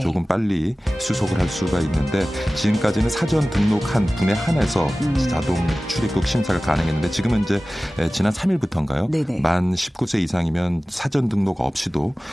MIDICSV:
0, 0, Header, 1, 6, 480
1, 0, Start_track
1, 0, Key_signature, -3, "minor"
1, 0, Tempo, 535714
1, 778, Time_signature, 4, 2, 24, 8
1, 9724, End_track
2, 0, Start_track
2, 0, Title_t, "Violin section"
2, 0, Program_c, 0, 48
2, 775, Note_on_c, 0, 72, 104
2, 1136, Note_off_c, 0, 72, 0
2, 1137, Note_on_c, 0, 68, 90
2, 1257, Note_off_c, 0, 68, 0
2, 1257, Note_on_c, 0, 70, 97
2, 1703, Note_off_c, 0, 70, 0
2, 1737, Note_on_c, 0, 72, 102
2, 2072, Note_off_c, 0, 72, 0
2, 2099, Note_on_c, 0, 72, 104
2, 2433, Note_off_c, 0, 72, 0
2, 2456, Note_on_c, 0, 70, 119
2, 3168, Note_off_c, 0, 70, 0
2, 3178, Note_on_c, 0, 70, 113
2, 3624, Note_off_c, 0, 70, 0
2, 3658, Note_on_c, 0, 77, 118
2, 4104, Note_off_c, 0, 77, 0
2, 4139, Note_on_c, 0, 65, 107
2, 4585, Note_off_c, 0, 65, 0
2, 4621, Note_on_c, 0, 72, 118
2, 4979, Note_off_c, 0, 72, 0
2, 4981, Note_on_c, 0, 68, 97
2, 5098, Note_on_c, 0, 70, 106
2, 5099, Note_off_c, 0, 68, 0
2, 5578, Note_off_c, 0, 70, 0
2, 5581, Note_on_c, 0, 72, 104
2, 5914, Note_off_c, 0, 72, 0
2, 5940, Note_on_c, 0, 72, 109
2, 6274, Note_off_c, 0, 72, 0
2, 6298, Note_on_c, 0, 71, 111
2, 7018, Note_off_c, 0, 71, 0
2, 7022, Note_on_c, 0, 74, 102
2, 7490, Note_off_c, 0, 74, 0
2, 7501, Note_on_c, 0, 74, 90
2, 8183, Note_off_c, 0, 74, 0
2, 9724, End_track
3, 0, Start_track
3, 0, Title_t, "Analog polysynth"
3, 0, Program_c, 1, 90
3, 778, Note_on_c, 1, 60, 83
3, 778, Note_on_c, 1, 63, 76
3, 778, Note_on_c, 1, 67, 74
3, 778, Note_on_c, 1, 72, 89
3, 1109, Note_off_c, 1, 60, 0
3, 1109, Note_off_c, 1, 63, 0
3, 1109, Note_off_c, 1, 67, 0
3, 1109, Note_off_c, 1, 72, 0
3, 1137, Note_on_c, 1, 63, 92
3, 1138, Note_on_c, 1, 60, 96
3, 1138, Note_on_c, 1, 67, 88
3, 1138, Note_on_c, 1, 72, 105
3, 2669, Note_off_c, 1, 60, 0
3, 2669, Note_off_c, 1, 63, 0
3, 2669, Note_off_c, 1, 67, 0
3, 2669, Note_off_c, 1, 72, 0
3, 2697, Note_on_c, 1, 58, 92
3, 2697, Note_on_c, 1, 63, 83
3, 2697, Note_on_c, 1, 65, 83
3, 2697, Note_on_c, 1, 70, 102
3, 3028, Note_off_c, 1, 58, 0
3, 3028, Note_off_c, 1, 63, 0
3, 3028, Note_off_c, 1, 65, 0
3, 3028, Note_off_c, 1, 70, 0
3, 3056, Note_on_c, 1, 63, 71
3, 3057, Note_on_c, 1, 58, 76
3, 3057, Note_on_c, 1, 65, 71
3, 3057, Note_on_c, 1, 70, 81
3, 3189, Note_off_c, 1, 58, 0
3, 3189, Note_off_c, 1, 63, 0
3, 3189, Note_off_c, 1, 65, 0
3, 3189, Note_off_c, 1, 70, 0
3, 4617, Note_on_c, 1, 60, 80
3, 4617, Note_on_c, 1, 63, 74
3, 4617, Note_on_c, 1, 67, 75
3, 4617, Note_on_c, 1, 72, 90
3, 4948, Note_off_c, 1, 60, 0
3, 4948, Note_off_c, 1, 63, 0
3, 4948, Note_off_c, 1, 67, 0
3, 4948, Note_off_c, 1, 72, 0
3, 4976, Note_on_c, 1, 60, 93
3, 4976, Note_on_c, 1, 63, 92
3, 4976, Note_on_c, 1, 67, 89
3, 4976, Note_on_c, 1, 72, 100
3, 6508, Note_off_c, 1, 60, 0
3, 6508, Note_off_c, 1, 63, 0
3, 6508, Note_off_c, 1, 67, 0
3, 6508, Note_off_c, 1, 72, 0
3, 6537, Note_on_c, 1, 59, 89
3, 6537, Note_on_c, 1, 62, 85
3, 6537, Note_on_c, 1, 67, 85
3, 6537, Note_on_c, 1, 71, 102
3, 6868, Note_off_c, 1, 59, 0
3, 6868, Note_off_c, 1, 62, 0
3, 6868, Note_off_c, 1, 71, 0
3, 6869, Note_off_c, 1, 67, 0
3, 6898, Note_on_c, 1, 59, 75
3, 6898, Note_on_c, 1, 62, 70
3, 6898, Note_on_c, 1, 67, 69
3, 6898, Note_on_c, 1, 71, 80
3, 7029, Note_off_c, 1, 59, 0
3, 7029, Note_off_c, 1, 62, 0
3, 7029, Note_off_c, 1, 67, 0
3, 7029, Note_off_c, 1, 71, 0
3, 9724, End_track
4, 0, Start_track
4, 0, Title_t, "Analog synth pad"
4, 0, Program_c, 2, 89
4, 776, Note_on_c, 2, 60, 72
4, 776, Note_on_c, 2, 63, 87
4, 777, Note_on_c, 2, 55, 82
4, 2677, Note_off_c, 2, 60, 0
4, 2678, Note_off_c, 2, 55, 0
4, 2694, Note_on_c, 2, 53, 81
4, 2695, Note_on_c, 2, 58, 74
4, 4597, Note_off_c, 2, 53, 0
4, 4597, Note_off_c, 2, 58, 0
4, 4618, Note_on_c, 2, 55, 83
4, 4619, Note_on_c, 2, 60, 74
4, 6501, Note_off_c, 2, 63, 0
4, 6519, Note_off_c, 2, 60, 0
4, 6538, Note_on_c, 2, 59, 73
4, 6538, Note_on_c, 2, 62, 89
4, 8422, Note_off_c, 2, 55, 0
4, 8439, Note_off_c, 2, 59, 0
4, 8439, Note_off_c, 2, 62, 0
4, 9724, End_track
5, 0, Start_track
5, 0, Title_t, "Analog synth bass"
5, 0, Program_c, 3, 38
5, 777, Note_on_c, 3, 36, 103
5, 865, Note_off_c, 3, 36, 0
5, 1018, Note_on_c, 3, 36, 93
5, 1105, Note_off_c, 3, 36, 0
5, 1138, Note_on_c, 3, 34, 86
5, 1225, Note_off_c, 3, 34, 0
5, 1249, Note_on_c, 3, 36, 100
5, 1341, Note_off_c, 3, 36, 0
5, 1497, Note_on_c, 3, 36, 93
5, 1585, Note_off_c, 3, 36, 0
5, 1617, Note_on_c, 3, 36, 84
5, 1705, Note_off_c, 3, 36, 0
5, 1737, Note_on_c, 3, 36, 102
5, 1825, Note_off_c, 3, 36, 0
5, 1976, Note_on_c, 3, 36, 99
5, 2065, Note_off_c, 3, 36, 0
5, 2097, Note_on_c, 3, 36, 80
5, 2185, Note_off_c, 3, 36, 0
5, 2211, Note_on_c, 3, 36, 105
5, 2302, Note_off_c, 3, 36, 0
5, 2457, Note_on_c, 3, 36, 93
5, 2545, Note_off_c, 3, 36, 0
5, 2579, Note_on_c, 3, 36, 85
5, 2666, Note_off_c, 3, 36, 0
5, 2692, Note_on_c, 3, 34, 102
5, 2783, Note_off_c, 3, 34, 0
5, 2938, Note_on_c, 3, 34, 95
5, 3026, Note_off_c, 3, 34, 0
5, 3058, Note_on_c, 3, 32, 84
5, 3146, Note_off_c, 3, 32, 0
5, 3178, Note_on_c, 3, 34, 96
5, 3265, Note_off_c, 3, 34, 0
5, 3418, Note_on_c, 3, 34, 89
5, 3506, Note_off_c, 3, 34, 0
5, 3537, Note_on_c, 3, 34, 82
5, 3625, Note_off_c, 3, 34, 0
5, 3658, Note_on_c, 3, 34, 101
5, 3745, Note_off_c, 3, 34, 0
5, 3897, Note_on_c, 3, 34, 100
5, 3985, Note_off_c, 3, 34, 0
5, 4016, Note_on_c, 3, 34, 78
5, 4105, Note_off_c, 3, 34, 0
5, 4130, Note_on_c, 3, 34, 102
5, 4222, Note_off_c, 3, 34, 0
5, 4377, Note_on_c, 3, 34, 95
5, 4465, Note_off_c, 3, 34, 0
5, 4498, Note_on_c, 3, 34, 88
5, 4586, Note_off_c, 3, 34, 0
5, 4617, Note_on_c, 3, 36, 107
5, 4705, Note_off_c, 3, 36, 0
5, 4857, Note_on_c, 3, 36, 99
5, 4945, Note_off_c, 3, 36, 0
5, 4977, Note_on_c, 3, 34, 85
5, 5065, Note_off_c, 3, 34, 0
5, 5093, Note_on_c, 3, 36, 104
5, 5183, Note_off_c, 3, 36, 0
5, 5338, Note_on_c, 3, 36, 97
5, 5425, Note_off_c, 3, 36, 0
5, 5458, Note_on_c, 3, 36, 88
5, 5546, Note_off_c, 3, 36, 0
5, 5575, Note_on_c, 3, 36, 109
5, 5664, Note_off_c, 3, 36, 0
5, 5816, Note_on_c, 3, 36, 101
5, 5905, Note_off_c, 3, 36, 0
5, 5936, Note_on_c, 3, 36, 83
5, 6025, Note_off_c, 3, 36, 0
5, 6055, Note_on_c, 3, 36, 105
5, 6144, Note_off_c, 3, 36, 0
5, 6296, Note_on_c, 3, 36, 94
5, 6385, Note_off_c, 3, 36, 0
5, 6417, Note_on_c, 3, 36, 84
5, 6505, Note_off_c, 3, 36, 0
5, 6543, Note_on_c, 3, 31, 106
5, 6628, Note_off_c, 3, 31, 0
5, 6777, Note_on_c, 3, 31, 94
5, 6865, Note_off_c, 3, 31, 0
5, 6897, Note_on_c, 3, 29, 86
5, 6985, Note_off_c, 3, 29, 0
5, 7013, Note_on_c, 3, 31, 97
5, 7103, Note_off_c, 3, 31, 0
5, 7257, Note_on_c, 3, 31, 90
5, 7345, Note_off_c, 3, 31, 0
5, 7377, Note_on_c, 3, 31, 82
5, 7465, Note_off_c, 3, 31, 0
5, 7498, Note_on_c, 3, 31, 110
5, 7586, Note_off_c, 3, 31, 0
5, 7738, Note_on_c, 3, 31, 103
5, 7825, Note_off_c, 3, 31, 0
5, 7858, Note_on_c, 3, 31, 80
5, 7945, Note_off_c, 3, 31, 0
5, 7973, Note_on_c, 3, 43, 108
5, 8063, Note_off_c, 3, 43, 0
5, 8217, Note_on_c, 3, 31, 96
5, 8305, Note_off_c, 3, 31, 0
5, 8337, Note_on_c, 3, 31, 89
5, 8425, Note_off_c, 3, 31, 0
5, 9724, End_track
6, 0, Start_track
6, 0, Title_t, "Drums"
6, 777, Note_on_c, 9, 36, 109
6, 777, Note_on_c, 9, 42, 87
6, 777, Note_on_c, 9, 69, 49
6, 866, Note_off_c, 9, 36, 0
6, 867, Note_off_c, 9, 42, 0
6, 867, Note_off_c, 9, 69, 0
6, 897, Note_on_c, 9, 42, 38
6, 897, Note_on_c, 9, 69, 30
6, 986, Note_off_c, 9, 42, 0
6, 986, Note_off_c, 9, 69, 0
6, 1017, Note_on_c, 9, 46, 109
6, 1107, Note_off_c, 9, 46, 0
6, 1137, Note_on_c, 9, 42, 53
6, 1137, Note_on_c, 9, 69, 63
6, 1227, Note_off_c, 9, 42, 0
6, 1227, Note_off_c, 9, 69, 0
6, 1249, Note_on_c, 9, 36, 126
6, 1257, Note_on_c, 9, 38, 116
6, 1257, Note_on_c, 9, 42, 86
6, 1257, Note_on_c, 9, 69, 47
6, 1338, Note_off_c, 9, 36, 0
6, 1347, Note_off_c, 9, 38, 0
6, 1347, Note_off_c, 9, 42, 0
6, 1347, Note_off_c, 9, 69, 0
6, 1377, Note_on_c, 9, 42, 39
6, 1377, Note_on_c, 9, 69, 31
6, 1467, Note_off_c, 9, 42, 0
6, 1467, Note_off_c, 9, 69, 0
6, 1496, Note_on_c, 9, 46, 112
6, 1496, Note_on_c, 9, 63, 75
6, 1586, Note_off_c, 9, 46, 0
6, 1586, Note_off_c, 9, 63, 0
6, 1617, Note_on_c, 9, 42, 54
6, 1617, Note_on_c, 9, 69, 58
6, 1707, Note_off_c, 9, 42, 0
6, 1707, Note_off_c, 9, 69, 0
6, 1737, Note_on_c, 9, 42, 86
6, 1737, Note_on_c, 9, 69, 51
6, 1738, Note_on_c, 9, 36, 119
6, 1827, Note_off_c, 9, 36, 0
6, 1827, Note_off_c, 9, 42, 0
6, 1827, Note_off_c, 9, 69, 0
6, 1857, Note_on_c, 9, 42, 38
6, 1857, Note_on_c, 9, 69, 32
6, 1947, Note_off_c, 9, 42, 0
6, 1947, Note_off_c, 9, 69, 0
6, 1977, Note_on_c, 9, 46, 115
6, 2066, Note_off_c, 9, 46, 0
6, 2098, Note_on_c, 9, 42, 56
6, 2098, Note_on_c, 9, 69, 59
6, 2187, Note_off_c, 9, 42, 0
6, 2187, Note_off_c, 9, 69, 0
6, 2210, Note_on_c, 9, 36, 123
6, 2218, Note_on_c, 9, 38, 127
6, 2218, Note_on_c, 9, 42, 85
6, 2218, Note_on_c, 9, 69, 52
6, 2300, Note_off_c, 9, 36, 0
6, 2307, Note_off_c, 9, 38, 0
6, 2307, Note_off_c, 9, 42, 0
6, 2307, Note_off_c, 9, 69, 0
6, 2337, Note_on_c, 9, 42, 37
6, 2337, Note_on_c, 9, 69, 30
6, 2427, Note_off_c, 9, 42, 0
6, 2427, Note_off_c, 9, 69, 0
6, 2457, Note_on_c, 9, 46, 106
6, 2546, Note_off_c, 9, 46, 0
6, 2577, Note_on_c, 9, 42, 56
6, 2577, Note_on_c, 9, 69, 62
6, 2667, Note_off_c, 9, 42, 0
6, 2667, Note_off_c, 9, 69, 0
6, 2691, Note_on_c, 9, 36, 127
6, 2697, Note_on_c, 9, 42, 84
6, 2697, Note_on_c, 9, 69, 47
6, 2781, Note_off_c, 9, 36, 0
6, 2787, Note_off_c, 9, 42, 0
6, 2787, Note_off_c, 9, 69, 0
6, 2817, Note_on_c, 9, 42, 39
6, 2817, Note_on_c, 9, 69, 26
6, 2907, Note_off_c, 9, 42, 0
6, 2907, Note_off_c, 9, 69, 0
6, 2937, Note_on_c, 9, 46, 100
6, 3026, Note_off_c, 9, 46, 0
6, 3057, Note_on_c, 9, 42, 55
6, 3057, Note_on_c, 9, 69, 56
6, 3147, Note_off_c, 9, 42, 0
6, 3147, Note_off_c, 9, 69, 0
6, 3178, Note_on_c, 9, 36, 114
6, 3178, Note_on_c, 9, 38, 123
6, 3178, Note_on_c, 9, 42, 83
6, 3178, Note_on_c, 9, 69, 47
6, 3267, Note_off_c, 9, 36, 0
6, 3268, Note_off_c, 9, 38, 0
6, 3268, Note_off_c, 9, 42, 0
6, 3268, Note_off_c, 9, 69, 0
6, 3297, Note_on_c, 9, 46, 62
6, 3297, Note_on_c, 9, 69, 28
6, 3387, Note_off_c, 9, 46, 0
6, 3387, Note_off_c, 9, 69, 0
6, 3417, Note_on_c, 9, 46, 110
6, 3417, Note_on_c, 9, 63, 76
6, 3507, Note_off_c, 9, 46, 0
6, 3507, Note_off_c, 9, 63, 0
6, 3537, Note_on_c, 9, 42, 52
6, 3537, Note_on_c, 9, 69, 55
6, 3626, Note_off_c, 9, 42, 0
6, 3626, Note_off_c, 9, 69, 0
6, 3657, Note_on_c, 9, 36, 127
6, 3657, Note_on_c, 9, 42, 83
6, 3657, Note_on_c, 9, 69, 49
6, 3747, Note_off_c, 9, 36, 0
6, 3747, Note_off_c, 9, 42, 0
6, 3747, Note_off_c, 9, 69, 0
6, 3777, Note_on_c, 9, 42, 41
6, 3777, Note_on_c, 9, 69, 30
6, 3867, Note_off_c, 9, 42, 0
6, 3867, Note_off_c, 9, 69, 0
6, 3897, Note_on_c, 9, 46, 114
6, 3987, Note_off_c, 9, 46, 0
6, 4017, Note_on_c, 9, 42, 58
6, 4017, Note_on_c, 9, 69, 59
6, 4107, Note_off_c, 9, 42, 0
6, 4107, Note_off_c, 9, 69, 0
6, 4131, Note_on_c, 9, 36, 117
6, 4137, Note_on_c, 9, 38, 127
6, 4137, Note_on_c, 9, 42, 86
6, 4137, Note_on_c, 9, 69, 49
6, 4220, Note_off_c, 9, 36, 0
6, 4227, Note_off_c, 9, 38, 0
6, 4227, Note_off_c, 9, 42, 0
6, 4227, Note_off_c, 9, 69, 0
6, 4258, Note_on_c, 9, 42, 39
6, 4258, Note_on_c, 9, 63, 57
6, 4258, Note_on_c, 9, 69, 28
6, 4348, Note_off_c, 9, 42, 0
6, 4348, Note_off_c, 9, 63, 0
6, 4348, Note_off_c, 9, 69, 0
6, 4377, Note_on_c, 9, 46, 108
6, 4377, Note_on_c, 9, 63, 75
6, 4467, Note_off_c, 9, 46, 0
6, 4467, Note_off_c, 9, 63, 0
6, 4497, Note_on_c, 9, 42, 55
6, 4497, Note_on_c, 9, 69, 58
6, 4587, Note_off_c, 9, 42, 0
6, 4587, Note_off_c, 9, 69, 0
6, 4617, Note_on_c, 9, 36, 126
6, 4617, Note_on_c, 9, 42, 78
6, 4617, Note_on_c, 9, 69, 50
6, 4707, Note_off_c, 9, 36, 0
6, 4707, Note_off_c, 9, 42, 0
6, 4707, Note_off_c, 9, 69, 0
6, 4737, Note_on_c, 9, 42, 37
6, 4737, Note_on_c, 9, 69, 28
6, 4827, Note_off_c, 9, 42, 0
6, 4827, Note_off_c, 9, 69, 0
6, 4857, Note_on_c, 9, 46, 102
6, 4947, Note_off_c, 9, 46, 0
6, 4976, Note_on_c, 9, 42, 55
6, 4976, Note_on_c, 9, 69, 58
6, 5066, Note_off_c, 9, 42, 0
6, 5066, Note_off_c, 9, 69, 0
6, 5093, Note_on_c, 9, 36, 123
6, 5097, Note_on_c, 9, 38, 127
6, 5097, Note_on_c, 9, 42, 81
6, 5097, Note_on_c, 9, 69, 45
6, 5183, Note_off_c, 9, 36, 0
6, 5186, Note_off_c, 9, 38, 0
6, 5186, Note_off_c, 9, 42, 0
6, 5186, Note_off_c, 9, 69, 0
6, 5217, Note_on_c, 9, 42, 36
6, 5217, Note_on_c, 9, 69, 28
6, 5307, Note_off_c, 9, 42, 0
6, 5307, Note_off_c, 9, 69, 0
6, 5336, Note_on_c, 9, 46, 104
6, 5336, Note_on_c, 9, 63, 76
6, 5426, Note_off_c, 9, 46, 0
6, 5426, Note_off_c, 9, 63, 0
6, 5457, Note_on_c, 9, 42, 55
6, 5457, Note_on_c, 9, 69, 54
6, 5546, Note_off_c, 9, 42, 0
6, 5546, Note_off_c, 9, 69, 0
6, 5575, Note_on_c, 9, 36, 127
6, 5576, Note_on_c, 9, 42, 83
6, 5576, Note_on_c, 9, 69, 49
6, 5665, Note_off_c, 9, 36, 0
6, 5666, Note_off_c, 9, 42, 0
6, 5666, Note_off_c, 9, 69, 0
6, 5697, Note_on_c, 9, 42, 39
6, 5697, Note_on_c, 9, 69, 29
6, 5787, Note_off_c, 9, 42, 0
6, 5787, Note_off_c, 9, 69, 0
6, 5817, Note_on_c, 9, 46, 105
6, 5906, Note_off_c, 9, 46, 0
6, 5937, Note_on_c, 9, 42, 53
6, 5937, Note_on_c, 9, 69, 57
6, 6027, Note_off_c, 9, 42, 0
6, 6027, Note_off_c, 9, 69, 0
6, 6055, Note_on_c, 9, 36, 121
6, 6058, Note_on_c, 9, 38, 127
6, 6058, Note_on_c, 9, 42, 84
6, 6058, Note_on_c, 9, 69, 48
6, 6144, Note_off_c, 9, 36, 0
6, 6147, Note_off_c, 9, 38, 0
6, 6147, Note_off_c, 9, 42, 0
6, 6147, Note_off_c, 9, 69, 0
6, 6177, Note_on_c, 9, 42, 36
6, 6177, Note_on_c, 9, 69, 27
6, 6267, Note_off_c, 9, 42, 0
6, 6267, Note_off_c, 9, 69, 0
6, 6297, Note_on_c, 9, 46, 106
6, 6387, Note_off_c, 9, 46, 0
6, 6417, Note_on_c, 9, 42, 58
6, 6417, Note_on_c, 9, 69, 57
6, 6507, Note_off_c, 9, 42, 0
6, 6507, Note_off_c, 9, 69, 0
6, 6537, Note_on_c, 9, 42, 78
6, 6537, Note_on_c, 9, 69, 48
6, 6543, Note_on_c, 9, 36, 118
6, 6627, Note_off_c, 9, 42, 0
6, 6627, Note_off_c, 9, 69, 0
6, 6632, Note_off_c, 9, 36, 0
6, 6657, Note_on_c, 9, 42, 35
6, 6657, Note_on_c, 9, 69, 29
6, 6746, Note_off_c, 9, 42, 0
6, 6746, Note_off_c, 9, 69, 0
6, 6776, Note_on_c, 9, 46, 93
6, 6865, Note_off_c, 9, 46, 0
6, 6897, Note_on_c, 9, 42, 55
6, 6897, Note_on_c, 9, 69, 59
6, 6986, Note_off_c, 9, 42, 0
6, 6986, Note_off_c, 9, 69, 0
6, 7013, Note_on_c, 9, 36, 127
6, 7017, Note_on_c, 9, 38, 127
6, 7017, Note_on_c, 9, 42, 79
6, 7017, Note_on_c, 9, 69, 48
6, 7102, Note_off_c, 9, 36, 0
6, 7106, Note_off_c, 9, 38, 0
6, 7106, Note_off_c, 9, 42, 0
6, 7106, Note_off_c, 9, 69, 0
6, 7136, Note_on_c, 9, 46, 58
6, 7136, Note_on_c, 9, 69, 30
6, 7226, Note_off_c, 9, 46, 0
6, 7226, Note_off_c, 9, 69, 0
6, 7257, Note_on_c, 9, 46, 102
6, 7257, Note_on_c, 9, 63, 77
6, 7346, Note_off_c, 9, 46, 0
6, 7346, Note_off_c, 9, 63, 0
6, 7377, Note_on_c, 9, 42, 54
6, 7377, Note_on_c, 9, 69, 54
6, 7467, Note_off_c, 9, 42, 0
6, 7467, Note_off_c, 9, 69, 0
6, 7497, Note_on_c, 9, 42, 82
6, 7497, Note_on_c, 9, 69, 53
6, 7498, Note_on_c, 9, 36, 127
6, 7587, Note_off_c, 9, 42, 0
6, 7587, Note_off_c, 9, 69, 0
6, 7588, Note_off_c, 9, 36, 0
6, 7617, Note_on_c, 9, 42, 38
6, 7617, Note_on_c, 9, 69, 30
6, 7707, Note_off_c, 9, 42, 0
6, 7707, Note_off_c, 9, 69, 0
6, 7736, Note_on_c, 9, 46, 103
6, 7826, Note_off_c, 9, 46, 0
6, 7857, Note_on_c, 9, 42, 53
6, 7857, Note_on_c, 9, 69, 58
6, 7947, Note_off_c, 9, 42, 0
6, 7947, Note_off_c, 9, 69, 0
6, 7973, Note_on_c, 9, 36, 127
6, 7977, Note_on_c, 9, 38, 127
6, 7977, Note_on_c, 9, 42, 85
6, 7977, Note_on_c, 9, 69, 53
6, 8063, Note_off_c, 9, 36, 0
6, 8067, Note_off_c, 9, 38, 0
6, 8067, Note_off_c, 9, 42, 0
6, 8067, Note_off_c, 9, 69, 0
6, 8097, Note_on_c, 9, 42, 37
6, 8097, Note_on_c, 9, 63, 64
6, 8097, Note_on_c, 9, 69, 29
6, 8186, Note_off_c, 9, 42, 0
6, 8186, Note_off_c, 9, 63, 0
6, 8186, Note_off_c, 9, 69, 0
6, 8217, Note_on_c, 9, 46, 99
6, 8217, Note_on_c, 9, 63, 83
6, 8306, Note_off_c, 9, 46, 0
6, 8306, Note_off_c, 9, 63, 0
6, 8336, Note_on_c, 9, 42, 53
6, 8336, Note_on_c, 9, 69, 58
6, 8426, Note_off_c, 9, 42, 0
6, 8426, Note_off_c, 9, 69, 0
6, 9724, End_track
0, 0, End_of_file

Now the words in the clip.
조금 빨리 수속을 할 수가 있는데 지금까지는 사전 등록한 분에 한해서 음. 자동 출입국 심사가 가능했는데 지금은 이제 에, 지난 3일부터인가요? 네네. 만 19세 이상이면 사전 등록 없이도